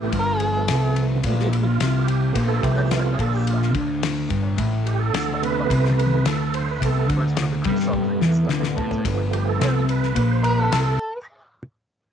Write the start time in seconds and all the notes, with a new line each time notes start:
Already playing: A1 A2 G4
0.10 G1 G2 F4, kick, ride
0.40 F3 A3 B3, ride
0.68 C2 C3, snare, ride
0.96 ride
1.23 A#1 A#2 F3 A3 B3, kick, ride
1.39 snare
1.49 E4, ride
1.63 F4
1.80 C2 C3, snare, ride
2.03 G4
2.08 ride
2.32 A#1 A#2 F3 A3 B3, kick, ride
2.49 A4
2.61 C2 C3 G4, kick, ride
2.91 F4, snare, ride
3.14 G#4
3.18 A#1 A#2 A4, kick, ride
3.34 G4
3.47 F4, ride
3.62 snare
3.73 D2 D3, kick, ride
4.03 snare, ride
4.29 G1 G2, kick, ride
4.56 A1 A2, kick, ride
4.86 G4, ride
4.99 A4
5.13 D2 D3, snare, ride
5.42 C3 A3 B3 B4, ride
5.70 C2 C3, kick, ride
5.84 C5, snare
5.98 B4, ride
6.25 D2 D3 A4, snare, ride
6.54 C5, ride
6.71 B4
6.80 C2 C3, kick, ride
6.85 C3 A3 B3 A4
7.08 D2 D3, kick, ride
7.37 snare, ride
7.64 G2 C3 G3, kick, ride
7.68 A3 B3
7.80 snare
7.93 kick
8.21 E2 E3, snare
8.48 D2 D3, snare
8.63 snare
8.76 A2 A3, floor tom
8.91 floor tom
9.04 G1 G2 F3 A3 B3, kick, ride
9.33 G4, ride
9.49 A4
9.59 C2 C3, snare, ride
9.89 B4, ride
10.03 snare
10.15 A#1 A#2, kick, ride
10.31 C5
10.44 B4, ride
10.71 C2 C3 A4, snare, ride